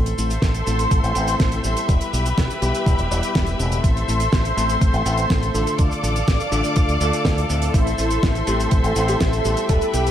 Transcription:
Already playing: A1 A2 A3 C4 E4 A4 C5 E5 C6
0.06 closed hi-hat, cabasa
0.18 A1 A2 A3 C4 E4 A4, closed hi-hat, cabasa
0.30 closed hi-hat, cabasa
0.42 A1, kick, snare, closed hi-hat, cabasa
0.54 closed hi-hat, cabasa
0.67 A1 A2 A3 C4 E4 A4, closed hi-hat, cabasa
0.79 closed hi-hat, cabasa
0.91 A1, kick, closed hi-hat, cabasa
1.04 A1, closed hi-hat, cabasa
1.15 A1 A2 A3 C4 E4 A4, closed hi-hat, cabasa
1.28 closed hi-hat, cabasa
1.40 A1, kick, snare, closed hi-hat, cabasa
1.52 closed hi-hat, cabasa
1.64 A1 G3 B3 E4 G4, closed hi-hat, cabasa
1.77 closed hi-hat, cabasa
1.89 E1 G4 B4 B5, kick, closed hi-hat, cabasa
2.01 closed hi-hat, cabasa
2.13 B1 G3 B3 E4 G4, closed hi-hat, cabasa
2.26 closed hi-hat, cabasa
2.38 B1, kick, snare, closed hi-hat, cabasa
2.50 closed hi-hat, cabasa
2.62 B1 G3 B3 E4 G4, closed hi-hat, cabasa
2.74 closed hi-hat, cabasa
2.86 E1, kick, closed hi-hat, cabasa
2.98 E1, closed hi-hat, cabasa
3.11 E1 G3 B3 E4 G4, closed hi-hat, cabasa
3.23 closed hi-hat, cabasa
3.35 E1, kick, snare, closed hi-hat, cabasa
3.46 closed hi-hat, cabasa
3.59 E1 A2 A3 C4 E4 A4, closed hi-hat, cabasa
3.72 closed hi-hat, cabasa
3.84 A1 A4 C5 C6, kick, closed hi-hat, cabasa
3.97 closed hi-hat, cabasa
4.08 A1 A2 A3 C4 E4 A4, closed hi-hat, cabasa
4.20 closed hi-hat, cabasa
4.33 A1, kick, snare, closed hi-hat, cabasa
4.45 closed hi-hat, cabasa
4.57 A1 A2 A3 C4 E4 A4, closed hi-hat, cabasa
4.69 closed hi-hat, cabasa
4.81 A1, kick, closed hi-hat, cabasa
4.94 A1, closed hi-hat, cabasa
5.06 A1 A2 A3 C4 E4 A4, closed hi-hat, cabasa
5.17 closed hi-hat, cabasa
5.30 A1, kick, snare, closed hi-hat, cabasa
5.43 closed hi-hat, cabasa
5.55 A1 D3 A3 D4 F4 A4, closed hi-hat, cabasa
5.67 closed hi-hat, cabasa
5.79 D2 D5 F5 D6, kick, closed hi-hat, cabasa
5.91 closed hi-hat, cabasa
6.03 A1 D3 A3 D4 F4 A4, closed hi-hat, cabasa
6.16 closed hi-hat, cabasa
6.28 A1, kick, snare, closed hi-hat, cabasa
6.40 closed hi-hat, cabasa
6.52 A1 D3 A3 D4 F4 A4, closed hi-hat, cabasa
6.64 closed hi-hat, cabasa
6.76 D2, kick, closed hi-hat, cabasa
6.89 D2, closed hi-hat, cabasa
7.01 D2 D3 A3 D4 F4 A4, closed hi-hat, cabasa
7.13 closed hi-hat, cabasa
7.25 D2, kick, snare, closed hi-hat, cabasa
7.38 closed hi-hat, cabasa
7.50 D2 A2 A3 C4 E4 A4, closed hi-hat, cabasa
7.62 closed hi-hat, cabasa
7.74 A1 E4 C5 E5 C6, kick, closed hi-hat, cabasa
7.87 closed hi-hat, cabasa
7.98 A1 A2 A3 C4 E4 A4, closed hi-hat, cabasa
8.11 closed hi-hat, cabasa
8.23 A1, kick, snare, closed hi-hat, cabasa
8.35 closed hi-hat, cabasa
8.47 A1 A2 A3 C4 E4 G4 A4, closed hi-hat, cabasa
8.60 closed hi-hat, cabasa
8.71 A1 A4, kick, closed hi-hat, cabasa
8.84 A1, closed hi-hat, cabasa
8.96 A1 A2 A3 C4 E4 A4, closed hi-hat, cabasa
9.08 G4, closed hi-hat, cabasa
9.21 A1 A4, kick, snare, closed hi-hat, cabasa
9.33 closed hi-hat, cabasa
9.45 A1 G3 B3 E4 G4, closed hi-hat, cabasa
9.57 closed hi-hat, cabasa
9.69 E1 G4 A4 B4 B5, kick, closed hi-hat, cabasa
9.81 closed hi-hat, cabasa
9.94 B1 G3 B3 E4 G4, closed hi-hat, cabasa
10.07 closed hi-hat, cabasa

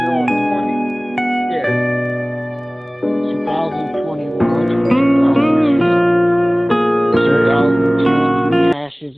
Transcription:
Already playing: B2 B3 G#5
0.28 G#3 B3 D4 G#5
1.18 F#5
1.64 B2 D5
3.02 G#3 B3 D4
3.47 G#5
3.71 F#5
3.94 F#4 D5
4.21 A#4
4.40 A#1 A#2
4.49 B4
4.85 F3 C#5
4.91 C#4
5.34 A#3 D#4
5.78 F3 F4
6.69 A#3 G#4
7.13 A#1 A#2 A#4
7.17 A#4
7.58 F#3 C#4
8.04 A#3 F#4
8.48 F3 F4

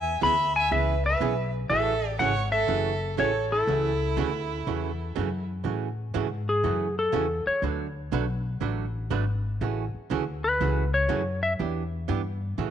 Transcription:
Already playing: E2 E5 G#5
0.21 D2 E3 B3 C#4 G#4 E5 B5
0.56 E5 G#5
0.71 C#2 E3 B3 C#4 G#4 B4 E5
1.06 B4 E5
1.20 B1 E3 B3 C#4 G#4
1.70 A1 C#3 E3 A3 C#4 F#4 A4 E5
2.19 G#1 C#3 E3 A3 C#4 F#4 C#5 F#5
2.52 A4 E5
2.68 F#1 C#3 E3 A3 C#4 F#4
3.17 A1 C#3 E3 A3 C#4 F#4 A4 C#5
3.52 E4 A4
3.67 C#2 C#3 E3 A3 C#4 F#4
4.17 D2 C#3 E3 A3 C#4 F#4
4.67 E2 C#3 E3 A3 C#4 F#4
5.16 F#2 C#3 E3 A3 C#4 F#4
5.64 A2 C#3 E3 A3 C#4 F#4
6.14 G#2 C#3 E3 A3 C#4 F#4
6.49 G#4
6.64 F#2 C#3 E3 A3 C#4 F#4
6.99 A4
7.12 E2 C#3 E3 A3 C#4 F#4
7.46 C#5, muted upright bass stroke
7.62 D2 D3 F#3 A3 D4 F#4 B4
8.12 B1 D3 F#3 A3 D4 F#4 B4
8.61 A1 D3 F#3 A3 D4 F#4 B4
9.10 G#1 D3 F#3 A3 D4 F#4 B4
9.61 A1 C#3 E3 A3 C#4 F#4
9.94 muted upright bass stroke
10.10 D2 C#3 E3 A3 C#4 F#4
10.44 B4
10.61 C#2 C#3 E3 A3 C#4 F#4
10.94 C#5
11.09 F#2 C#3 E3 A3 C#4 F#4
11.43 E5
11.59 E2 E3 B3 D4 G4
12.08 G2 E3 B3 D4 G4
12.58 A2 C#3 E3 A3 C#4 F#4

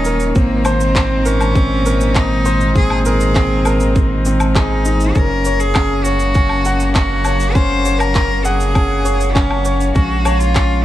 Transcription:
Already playing: D#1 D#3 F#3 A#3 C#4 D#4 A#4 C#5
0.05 A#4, shaker
0.20 shaker
0.35 G#1 A#2 G#3 A#3 C4 D#4, kick, shaker
0.65 C5, low woodblock, shaker
0.80 C4, shaker
0.96 C4, kick, clap, shaker
1.25 C#4 A#4, shaker
1.41 low woodblock, shaker
1.55 C4, kick, shaker
1.86 A#4, shaker
2.01 shaker
2.15 C4 D#4, kick, clap, low woodblock, shaker
2.45 C5, shaker
2.61 shaker
2.76 C4 G#4, kick, shaker
2.90 low woodblock
3.05 G#4 A#4, shaker
3.20 shaker
3.35 C4, kick, clap, shaker
3.65 A#4, low woodblock, shaker
3.80 shaker
3.96 C4, kick, shaker
4.25 C4, shaker
4.40 low woodblock, shaker
4.55 D#4 G#4, kick, clap, shaker
4.85 D#4, shaker
5.00 shaker
5.15 F#1 C#3 F#3 A#3 C#4 A#4, kick, shaker
5.45 C#5, shaker
5.60 G#4, shaker
5.75 C#4, kick, clap, low woodblock, shaker
6.04 F#4 C#5, shaker
6.20 shaker
6.35 C#4, kick, shaker
6.49 low woodblock
6.65 F#5, shaker
6.80 shaker
6.95 C#4 F#4, kick, clap, shaker
7.25 C#5, low woodblock, shaker
7.40 shaker
7.53 C#4 C5, kick, shaker
7.85 C#5, shaker
7.99 A#4, low woodblock, shaker
8.15 C#4, kick, clap, shaker
8.44 G#4 F#5, shaker
8.60 shaker
8.75 C#4, kick, low woodblock, shaker
9.05 C#5, shaker
9.20 shaker
9.33 C#4, kick, clap, shaker
9.51 low woodblock
9.65 C#5, shaker
9.80 shaker
9.94 A#1 C#3 G#3 C#4 F#4 F5, kick, shaker
10.25 C#5, low woodblock, shaker
10.38 F4, shaker
10.55 C#4, kick, clap, shaker

